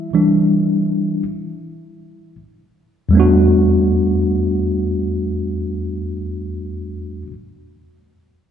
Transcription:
0.00 2.35 E4 medium
0.00 2.34 E5 medium
0.13 1.22 E3 soft
0.13 1.23 G3 soft
0.13 1.23 D4 medium
3.09 7.22 E2 medium
3.09 7.24 G3 medium
3.13 7.26 A3 medium
3.13 7.28 B3 medium
3.17 7.31 D4 medium
3.17 7.33 F#4 medium

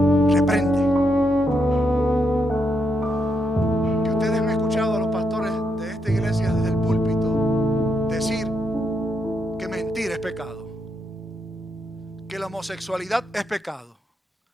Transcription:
0.00 1.42 F#1 soft
0.00 0.46 D4 medium
0.00 0.76 A4 soft
0.47 1.49 C#4 medium
0.47 1.26 F#5 soft
0.96 1.46 C#6 soft
1.47 3.52 D2 soft
1.47 2.52 B3 medium
1.98 2.81 A4 soft
2.50 5.88 A3 soft
2.50 3.34 F#5 soft
3.02 3.56 D6 soft
3.56 6.02 E2 soft
4.13 5.12 G#4 soft
4.75 5.80 E5 soft
5.40 6.06 D6 soft
6.05 10.06 A1 soft
6.05 10.04 A3 soft
6.47 10.46 E2 soft
6.89 10.88 A2 soft
7.33 11.33 C#3 soft
7.78 11.77 E3 soft
8.25 12.24 A3 soft
8.74 12.60 C#4 soft
9.24 12.61 E4 soft
9.75 12.61 A4 soft

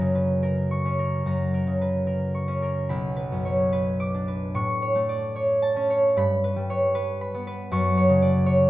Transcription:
0.00 1.25 F#2 medium
0.00 1.66 C#3 soft
0.00 0.84 C#4 medium
0.00 0.42 A#4 medium
0.00 1.25 A#5 medium
0.00 0.70 C#6 medium
0.15 0.62 B4 soft
0.43 0.98 A#4 medium
0.71 2.33 C#6 medium
0.85 2.46 C#4 soft
0.99 1.53 A#4 soft
1.26 2.93 F#2 medium
1.26 2.93 A#5 medium
1.54 2.06 A#4 medium
1.67 2.93 C#3 soft
1.81 2.26 B4 soft
2.07 2.61 A#4 medium
2.34 2.93 C#6 medium
2.48 2.93 C#4 soft
2.62 2.93 A#4 soft
2.89 4.58 B1 medium
2.89 4.58 B5 medium
3.16 3.71 B4 soft
3.32 4.58 F#2 soft
3.45 3.92 C#5 soft
3.73 4.27 B4 medium
4.00 4.58 D6 medium
4.14 4.58 D4 soft
4.28 4.58 B4 soft
4.54 6.21 A2 medium
4.54 6.21 C#6 medium
4.82 5.34 C#5 medium
4.95 6.21 A3 soft
5.09 5.55 D5 soft
5.36 5.89 C#5 medium
5.62 6.20 A5 medium
5.76 6.20 C#4 medium
5.90 6.21 C#5 medium
6.17 7.74 G2 medium
6.17 7.20 B5 medium
6.44 6.94 B4 medium
6.56 7.74 G3 medium
6.70 7.14 C#5 medium
6.95 7.46 B4 medium
7.21 7.74 B5 medium
7.34 7.75 B3 medium
7.47 7.75 B4 medium
7.71 8.69 F#2 medium
7.71 8.69 C#6 loud
7.97 8.45 C#5 medium
8.09 8.69 C#3 medium
8.22 8.65 D5 medium
8.46 8.69 C#5 medium

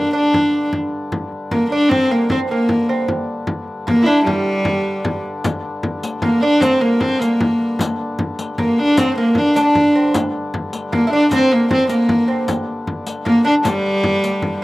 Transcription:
0.00 0.72 G2 medium
0.00 0.71 D3 medium
0.00 0.14 A#3 medium
0.00 0.14 D4 medium
0.13 0.68 D4 medium
0.13 0.69 D4 medium
0.13 frame drum soft
0.34 frame drum medium
0.53 frame drum soft
0.73 5.42 G2 medium
0.73 5.44 D3 medium
0.73 frame drum medium
1.12 frame drum medium
1.32 frame drum soft
1.51 1.70 A#3 medium
1.51 1.72 A#3 medium
1.51 frame drum medium
1.71 1.91 D4 medium
1.71 1.90 D4 medium
1.89 2.13 C4 medium
1.89 2.11 C4 medium
1.89 frame drum medium
2.11 2.30 A#3 medium
2.11 2.31 A#3 medium
2.30 2.39 C4 medium
2.30 2.51 C4 medium
2.30 frame drum medium
2.49 3.04 A#3 medium
2.49 2.89 A#3 medium
2.49 frame drum soft
2.69 frame drum medium
2.89 3.07 C4 medium
3.08 frame drum medium
3.47 frame drum medium
3.67 frame drum soft
3.87 4.07 A#3 medium
3.87 4.04 A#3 medium
3.87 frame drum medium
4.03 4.25 D4 medium
4.03 4.27 D4 medium
4.03 4.08 E4 medium
4.26 5.21 G3 medium
4.26 frame drum medium
4.46 frame drum soft
4.65 frame drum medium
5.05 frame drum medium
5.25 frame drum soft
5.44 10.14 G2 medium
5.44 10.14 D3 medium
5.44 riq medium
5.44 frame drum medium
5.83 frame drum medium
6.03 riq medium
6.03 frame drum soft
6.22 6.43 A#3 medium
6.22 frame drum medium
6.41 6.62 D4 medium
6.41 6.63 D4 medium
6.60 6.83 C4 medium
6.60 6.81 C4 medium
6.60 riq medium
6.60 frame drum medium
6.81 7.20 A#3 medium
6.81 7.02 A#3 medium
7.00 7.21 C4 medium
7.00 frame drum medium
7.20 7.79 A#3 medium
7.20 7.76 A#3 medium
7.20 riq soft
7.20 frame drum soft
7.40 frame drum medium
7.79 riq medium
7.79 frame drum medium
8.19 frame drum medium
8.39 riq medium
8.39 frame drum soft
8.58 8.98 A#3 medium
8.58 8.81 A#3 medium
8.58 frame drum medium
8.79 8.99 D4 loud
8.97 9.17 C4 medium
8.97 9.11 C4 medium
8.97 riq medium
8.97 frame drum medium
9.12 9.17 C4 medium
9.18 9.58 A#3 medium
9.18 9.39 A#3 medium
9.35 9.57 D4 medium
9.35 frame drum medium
9.56 9.96 D4 medium
9.56 10.12 D4 medium
9.56 riq medium
9.75 frame drum medium
9.95 10.13 C4 medium
9.95 frame drum soft
10.14 14.63 G2 medium
10.14 14.63 D3 medium
10.14 riq medium
10.14 frame drum medium
10.54 frame drum medium
10.73 riq soft
10.73 frame drum soft
10.92 11.08 A#3 medium
10.92 11.10 A#3 medium
10.92 frame drum medium
11.07 11.30 D4 loud
11.07 11.12 E4 medium
11.13 11.33 D4 medium
11.31 11.51 C4 medium
11.31 11.54 C4 medium
11.31 riq medium
11.31 frame drum medium
11.52 11.71 A#3 medium
11.71 11.89 C4 medium
11.71 11.90 C4 medium
11.71 frame drum medium
11.89 12.28 A#3 medium
11.89 12.45 A#3 medium
11.89 riq soft
11.89 frame drum soft
12.09 frame drum medium
12.28 12.47 C4 medium
12.48 riq medium
12.48 frame drum medium
12.87 frame drum medium
13.07 riq medium
13.07 frame drum soft
13.25 13.46 A#3 medium
13.25 13.44 A#3 medium
13.25 frame drum medium
13.45 13.65 D4 medium
13.45 13.54 D4 loud
13.64 14.58 G3 medium
13.64 riq medium
13.64 frame drum medium
14.04 frame drum medium
14.24 riq medium
14.42 frame drum medium

